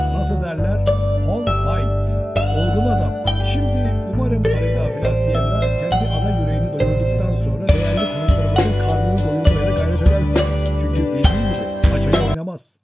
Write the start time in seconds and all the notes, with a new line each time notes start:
Already playing: D2 C4 F#4 F#5
0.00 E3
0.29 F#3
0.58 G1 G2
0.87 A3 D5
1.17 D4
1.47 G1 G4 E5
1.77 D4
2.06 A3
2.36 G1 G2 F#5
2.67 A3
2.96 D4
3.24 G1 E4 G5
3.40 G4
3.54 D4
3.84 A3
4.13 A1 A2
4.44 G3 B4
4.74 C4
4.91 A4
5.03 A1 G4 C5
5.34 C4 E5
5.62 G3 C5
5.91 A1 A2 G5
6.21 G3
6.51 C4
6.80 A1 C3 C5
7.10 B2
7.40 A2
7.68 G1 G2 G3 D4 F#4 B4 D5, kick, crash, shaker
7.97 D4 E5, closed hi-hat
8.28 G1 D3 G3 D4 F#4 B4, kick, closed hi-hat, shaker
8.56 D4 F#4 B4 F#5, snare, closed hi-hat
8.61 G3
8.88 G2, closed hi-hat, shaker
9.16 D4 F#4 B4, closed hi-hat
9.33 shaker
9.45 G1 G2 G3 D4 G4 B4 D5, kick, closed hi-hat, shaker
9.77 E1 D4, closed hi-hat
10.05 D2 D3 G3 D4 G4 B4, kick, closed hi-hat, shaker
10.34 G3 D4 G4 B4, snare, closed hi-hat
10.39 D5
10.65 G2, closed hi-hat, shaker
10.93 D4 G4 B4, closed hi-hat
11.09 shaker
11.23 G1 G3 C4 E4 G4 C5 G5, kick, clap, closed hi-hat, shaker
11.27 C4
11.54 C4, closed hi-hat
11.82 G1 E3 G3 C4 E4 C5, kick, clap, closed hi-hat, shaker
12.12 G3 C4 E4 C5 E5, snare, closed hi-hat
12.21 F#5
12.28 E5, clap